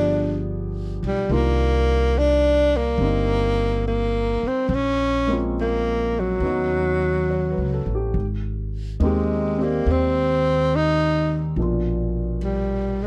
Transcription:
Already playing: G1 F3 B3 D4 G4 G#4
1.03 B1 G3
1.29 C2 D#3 G3 A#3 D4 F4
2.19 D4
2.77 A#3
2.98 G1 G3 C4
3.03 D#4
3.88 A#3
4.43 muted upright bass stroke
4.48 C4
4.68 A#1 C4
4.75 C#4
5.27 G#3 A#3 C4 C#4
5.32 F4
5.61 A#3
6.20 F#3
6.40 D#2 F#3 B3 C#4
6.44 D#4 F#4
7.30 C#5
7.51 B4
7.58 C#2
7.73 A4
7.86 A1
7.95 G4
8.14 G#1
9.00 D#2 G#3 A#3 C4 D#4
9.05 G4
9.58 C4 G4 D5
9.63 A#3
9.87 D#2
9.91 C4
10.76 D#4
11.56 A#1 A#2 B2 F3 D4
11.62 F4
12.44 G3
13.03 G#3

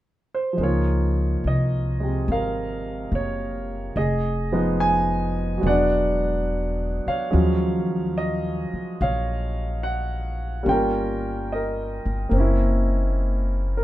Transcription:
0.34 C5
0.53 F3
0.57 C#2 G#3 A#3
0.63 D#4 F4 C#5
1.44 C2 D#5
2.00 C3 G#3
2.28 G#1 A#4 F5
3.12 F#1 C#5
3.96 F1 G#4 D#5
4.52 F3 G#3 B3 D#4
4.80 G#5
5.57 F#3 G#3
5.63 E1 B3 F#5
5.67 D4 D5
7.06 C#5 F5, muted upright bass stroke
7.31 D#2 F3 F#3 G#3 C#4
8.18 D#5
8.73 muted upright bass stroke
9.01 A#1 C#5 F5
9.83 F#5
10.63 G1 G3 A#3 C#4
10.67 F4 A#4 G5
11.52 A#4 D#5
12.05 G1
12.29 F#1 A#3 C4
12.37 C#4 E4
13.77 A#4

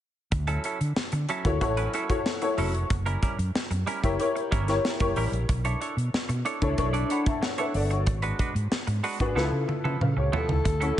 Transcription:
0.32 D2, muted clean electric guitar stroke, kick, closed hi-hat
0.47 F#3 C#4 E4 A4, closed hi-hat
0.64 F#3 C#4 E4 A4, closed hi-hat
0.81 D3, closed hi-hat
0.96 muted fretless electric bass stroke, snare
1.12 D3, muted clean electric guitar stroke, closed hi-hat
1.29 F#3 C#4 E4 A4, closed hi-hat
1.45 D2 E4 F#4 A4 C#5, muted clean electric guitar stroke, kick, closed hi-hat
1.61 A1 E4 F#4 A4 C#5, muted clean electric guitar stroke, kick, closed hi-hat
1.77 F#3 C#4 E4 B4, closed hi-hat
1.94 F#3 C#4 E4 A4, closed hi-hat
2.09 E4 F#4 A4 C#5, muted clean electric guitar stroke, kick, closed hi-hat
2.26 snare
2.42 E4 F#4 A4 C#5, muted clean electric guitar stroke, closed hi-hat
2.58 F1 F#3 C#4 E4 A4, open hi-hat
2.74 muted clean electric guitar stroke, closed hi-hat
2.90 F#1, muted clean electric guitar stroke, kick, closed hi-hat
3.06 G3 C#4 E4 A#4, closed hi-hat
3.22 G3 C#4 E4 A#4, kick, closed hi-hat
3.39 F#2, muted clean electric guitar stroke, closed hi-hat
3.55 muted fretless electric bass stroke, snare
3.70 F#2, muted clean electric guitar stroke, closed hi-hat
3.87 G3 C#4 E4 A#4, closed hi-hat
4.03 F#1 E4 G4 A#4 C#5, muted clean electric guitar stroke, kick, closed hi-hat
4.19 E4 G4 A#4 C#5, closed hi-hat
4.36 muted clean electric guitar stroke, closed hi-hat
4.51 G1 G3 C#4 E4 A#4, kick, closed hi-hat
4.68 E4 G4 A#4 C#5, muted clean electric guitar stroke, snare, closed hi-hat
4.85 snare
5.00 F#1 E4 G4 A#4 C#5, muted clean electric guitar stroke, kick, closed hi-hat
5.16 A1 G3 C#4 E4 A#4, open hi-hat
5.32 A#1, muted clean electric guitar stroke, closed hi-hat
5.49 B1, muted clean electric guitar stroke, kick, closed hi-hat
5.65 D4 E4 A4 C#5, closed hi-hat
5.81 D4 E4 A4 C#5, closed hi-hat
5.97 B2, muted clean electric guitar stroke, closed hi-hat
6.13 muted fretless electric bass stroke, snare
6.29 B2, muted clean electric guitar stroke, closed hi-hat
6.45 D4 E4 A4 C#5, closed hi-hat
6.61 C#2 D4 E4 A4 C#5, muted clean electric guitar stroke, kick, closed hi-hat
6.78 B1 D4 E4 A4 C#5, muted clean electric guitar stroke, kick, closed hi-hat
6.93 D4 E4 A4 D5, closed hi-hat
7.10 D4 E4 A4 C#5 F#5 B5, closed hi-hat
7.26 E5 A5, kick, closed hi-hat
7.42 C#5 F#5, muted clean electric guitar stroke, snare
7.58 D4 E4 A4 B4 C#5 E5, closed hi-hat
7.74 G1 A4 D5, muted clean electric guitar stroke, open hi-hat
7.91 F#4 C#5, muted clean electric guitar stroke, closed hi-hat
8.07 G#1, muted clean electric guitar stroke, kick, closed hi-hat
8.22 G#3 D4 F#4 B4, closed hi-hat
8.39 G#3 D4 F#4 B4, kick, closed hi-hat
8.55 G#2, muted clean electric guitar stroke, closed hi-hat
8.71 muted fretless electric bass stroke, snare
8.87 G#2, muted clean electric guitar stroke, closed hi-hat
9.03 G#3 D4 F#4 B4, open hi-hat
9.20 G#1 D4 F#4 G#4 B4, kick, closed hi-hat
9.35 C#2 F3 B3 E4 F4 A4 B4, snare
9.52 C#3, muted clean electric guitar stroke
9.68 muted clean electric guitar stroke, high tom
9.84 C#3 F3 B3 E4 A4, high tom
10.00 C#3 B4 F5, mid tom
10.16 C#2 G4 C#5, muted clean electric guitar stroke
10.32 F3 B3 E4 A4, floor tom
10.37 A4
10.48 C#2 E4 A4, muted clean electric guitar stroke, floor tom
10.64 D2, muted clean electric guitar stroke, kick, closed hi-hat
10.80 F#3 C#4 E4 F#4 A4, closed hi-hat

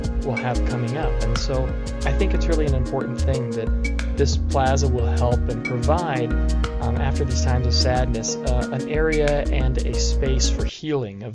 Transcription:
Already playing: A#2 G#4 C5 C#5
0.04 A#1 A#3, kick, cabasa
0.22 cabasa
0.37 claves
0.55 A#1 D#4, cabasa
0.70 A#3, cabasa
0.87 cabasa
1.02 F1 A#4
1.21 cabasa
1.36 A#3, finger snap, kick, cabasa
1.53 A#1 C#4, cabasa
1.69 A#3, kick
1.86 kick, cabasa
2.01 A#1, cabasa
2.19 D#4, cabasa
2.35 G#1 A#3
2.52 cabasa
2.67 D#2 D#3, kick, cabasa
2.85 D#4, cabasa
3.01 A#3
3.18 D#2, cabasa
3.25 F#4
3.34 A#4, cabasa
3.52 cabasa
3.67 A#1 A#3, kick
3.80 D#5
3.85 C#4, cabasa, claves
3.99 A#3, finger snap, cabasa
4.17 D#2, cabasa
4.33 kick
4.51 D#4, cabasa
4.66 D#2 A#3, cabasa
4.84 cabasa
4.94 A#4
4.99 D#2 A#4
5.17 cabasa
5.32 D#2 A#3, kick, cabasa
5.50 C#4, cabasa
5.65 A#3, claves
5.83 D#2, cabasa
5.98 cabasa
6.15 D#4, cabasa
6.31 A#1 A#3
6.49 cabasa
6.64 A#4, finger snap, kick, cabasa
6.82 D#2, cabasa
6.97 A#3, kick
7.14 C#4, cabasa
7.29 D#2 A#3, cabasa
7.48 cabasa
7.63 D#2
7.80 D#4, cabasa
7.95 A#1 A#2 A#3, kick, cabasa
8.14 cabasa
8.28 A#4
8.46 A#1, cabasa
8.61 A#3, cabasa
8.73 C#5
8.79 C#4, cabasa
8.88 G#4
8.94 F1 A#3, kick
9.12 cabasa, claves
9.25 C5, finger snap, cabasa
9.45 A#1 D#4, cabasa
9.60 A#3, kick
9.79 cabasa
9.93 A#1 A#4, cabasa
10.12 cabasa
10.26 A#1 A#3
10.44 C#4, cabasa
10.59 A#1 A#3, kick, cabasa

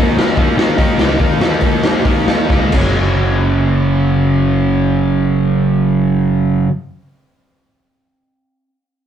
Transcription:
Already playing: D#2 D#3
0.00 A#3 D#4
0.17 D#2 D#3 A#3 D#4, snare
0.36 D#2 D#3 A#3 D#4, kick, open hi-hat
0.57 D#3 A#3 D#4, snare
0.78 D#3 A#3 D#4, kick, open hi-hat
0.98 C#2 D#3 A#3 D#4, snare
1.20 D#2 D#3 A#3 D#4, kick, open hi-hat
1.40 D#2 D#3 A#3 D#4, snare
1.61 D#2 D#3 A#3 D#4, kick, open hi-hat
1.83 D#2 D#3 A#3 D#4, snare
2.04 D#2 D#3 A#3 D#4, kick, open hi-hat
2.27 D#2 D#3 A#3 D#4, snare
2.49 C#2 D#3 A#3 D#4, kick, snare
2.71 F#1 F#2 C#3 F#3, kick, crash

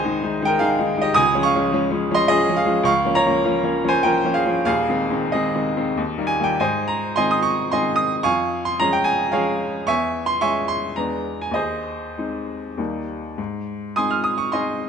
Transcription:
Already playing: D#3 G#3 D#4 C5 D#5 G#5 C6
0.04 D#3 G#3 D#4
0.22 D#3 G#3 D#4
0.42 D#3 G#3 D#4 G5
0.47 A#4
0.59 D#3 G#3 D#4 G#4 F5
0.79 D#3 G#3 D#4
0.97 D#3 G#3 D#4
1.02 G4 D#5
1.14 C#2 G#5 D#6
1.34 F3 G#3 C#4
1.43 F5 C#6
1.55 F3 G#3 C#4
1.72 F3 G#3 C#4
1.90 F3 G#3 C#4
2.11 F3 G#3 C#4 C6
2.15 D#5
2.28 F3 G#3 C#4 G#4 D#5
2.49 F3 G#3 C#4
2.56 G#4 F5
2.65 F3 G#3 C#4
2.84 C#2 F5 C#6
3.05 F3 A#3 C#4
3.15 C#5 A#5
3.26 F3 A#3 C#4
3.45 F3 A#3 C#4
3.63 F3 A#3 C#4
3.84 F3 A#3 C#4
3.88 C5 G#5
4.03 F3 A#3 C#4 A#4 G5
4.25 F3 A#3 C#4
4.34 G#4 F5
4.45 F3 A#3 C#4
4.65 D#1 D#2 G#4 F5
4.88 D#3 G#3 C4
5.10 D#3 G#3 C4
5.32 D#3 G#3 C4 G#4 D#5
5.55 D#3 G#3 C4
5.77 D#3 G#3 C4
5.97 D#2
6.18 D#3 G3 A#3
6.27 G#5
6.39 D#3 G3 A#3
6.44 G5
6.60 G#2 C5 D#5 G#5
6.88 A#5
7.16 D#3 G#3 C4 D#5 G#5 C6
7.31 D#6
7.43 C#6
7.72 D#3 G#3 C4 D#5 G#5 C6
7.96 D#6
8.23 F2 F5 G#5 C#6
8.65 C6
8.80 F3 G#3 C#4 A#5
8.93 G5
9.04 G#5
9.32 F3 G#3 C#4 G#4 C#5 F5
9.87 E2 E5 G#5 C#6
10.26 C6
10.41 G#3 C#4 E5 G#5 C#6
10.68 C6
10.96 E2 G#3 B3 D4 A#5
11.41 G#5
11.51 D#2 D#5
11.55 G#4 C5
12.18 G#3 C4 D#4
12.78 D#2 G3 A#3 D#4
13.38 G#2
13.96 G#3 C4 D#4 G#5 C6 D#6
14.11 F6
14.24 D#6
14.38 C#6
14.52 G#3 C4 D#4 D#5 G#5 C6

